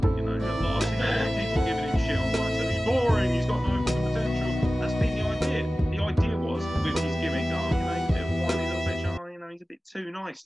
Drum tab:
SD |----o-------o---|----o-------o---|----o-------o---|
FT |o--o----o--o--oo|o--o----o--o--oo|o--o----o--o--oo|
BD |o-------o-o-----|o-------o-o---o-|o-------o-o-----|